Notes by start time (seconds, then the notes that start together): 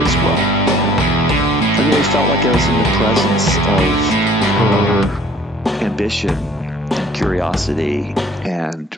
0.05 E1 E2 B4 E5, kick, open hi-hat
0.10 G#5
0.22 tambourine
0.37 G1 G2, tambourine
0.67 snare, open hi-hat, tambourine
0.98 E1 E2, kick, tambourine
1.29 D2 D3, kick, open hi-hat
1.61 A1 A2, tambourine
1.77 tambourine
1.92 G1 G2, snare, open hi-hat, tambourine
2.08 tambourine
2.23 tambourine
2.39 tambourine
2.53 E1 E2 G#4, kick, open hi-hat, tambourine
2.58 B4 E5
2.85 G1 G2, kick, tambourine
3.02 tambourine
3.16 snare, open hi-hat, tambourine
3.32 tambourine
3.47 E1 E2, kick, tambourine
3.64 tambourine
3.78 D2 D3, kick, open hi-hat, tambourine
4.10 A1 A2, tambourine
4.27 tambourine
4.41 G1 G2, snare, tambourine
4.57 high tom, tambourine
4.72 mid tom, tambourine
4.87 floor tom
5.02 E1, kick, open hi-hat
5.36 E1
5.65 D2, snare, open hi-hat
5.98 E1
6.28 D2, kick, open hi-hat
6.60 D2
6.90 D2, snare, open hi-hat
7.22 F#1, kick
7.53 G1, kick, open hi-hat
7.86 G1
8.16 G1, snare, open hi-hat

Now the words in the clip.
as well, you know. I really felt like I was in the presence of her ambition and curiosity and